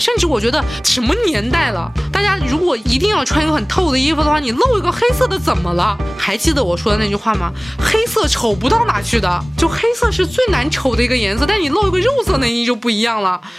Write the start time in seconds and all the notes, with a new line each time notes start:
0.17 C2, kick, cross-stick, closed hi-hat
0.43 D#2 A#2, closed hi-hat
0.61 D#3 G3 A#3 D4 G4, kick, closed hi-hat
0.88 D#2 A#2, closed hi-hat
1.06 kick, closed hi-hat
1.33 C2 D#2 A#2, closed hi-hat
1.51 A#1 D#3 G3 A#3 D4 G4, kick, closed hi-hat
1.78 D#2 A#2
1.96 D2, kick, cross-stick, closed hi-hat
2.23 D#2 A#2, closed hi-hat
2.41 D#3 G3 A#3 D4 G4, kick, open hi-hat
2.68 muted clean electric guitar stroke
2.86 D#2, kick, closed hi-hat
3.13 D#2 A#2
3.30 D2 D#3 G3 A#3 D4 G4, kick, closed hi-hat
3.57 C2, closed hi-hat
3.76 C2, kick, cross-stick, closed hi-hat
4.03 D#2 A#2, closed hi-hat
4.20 D#3 G3 A#3 D4 G4, kick, closed hi-hat
4.47 D#2 A#2, closed hi-hat
4.65 A#1, kick, closed hi-hat
4.92 D#2 A#2, closed hi-hat
5.09 D2 D#3 G3 A#3 D4 G4, kick, closed hi-hat
5.37 D#2 A#2
5.54 D2, kick, cross-stick, closed hi-hat
5.82 D#2 A#2, closed hi-hat
5.99 D#3 G3 A#3 D4 G4, kick, open hi-hat
6.26 muted clean electric guitar stroke
6.45 D#2, kick, closed hi-hat
6.71 D#2 A#2
6.89 D2 D#3 G3 A#3 D4 G4, kick, closed hi-hat
7.15 closed hi-hat
7.34 C2, kick, cross-stick, closed hi-hat
7.61 D#2 A#2, closed hi-hat
7.79 D#3 G3 A#3 D4 G4, kick, closed hi-hat
8.05 D#2 A#2, cross-stick, closed hi-hat
8.24 kick, closed hi-hat
8.50 C2 D#2 A#2, closed hi-hat
8.68 A#1 D#3 G3 A#3 D4 G4, kick, closed hi-hat
8.95 D#2 A#2, cross-stick
9.13 D2, kick, cross-stick, closed hi-hat
9.40 D#2 A#2, closed hi-hat
9.58 D#3 G3 A#3 D4 G4, kick, open hi-hat
9.85 muted clean electric guitar stroke
10.03 D#2, kick, closed hi-hat
10.29 D#2 A#2
10.47 D2 D#3 G3 A#3 D4 G4, kick, closed hi-hat
10.74 C2, closed hi-hat
10.93 C2, kick, cross-stick, closed hi-hat
11.19 D#2 A#2, closed hi-hat
11.37 D#3 G3 A#3 D4 G4, kick, closed hi-hat
11.64 D#2 A#2, closed hi-hat
11.82 A#1, kick, closed hi-hat
12.09 A#2, closed hi-hat
12.27 D2 D#3 G#3 A#3 D#4 G#4, kick, closed hi-hat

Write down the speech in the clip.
甚至我觉得什么年代了，大家如果一定要穿一个很透的衣服的话，你露一个黑色的怎么了？还记得我说的那句话吗？黑色丑不到哪去的，就黑色是最难丑的一个颜色，但你露一个肉色内衣就不一样了。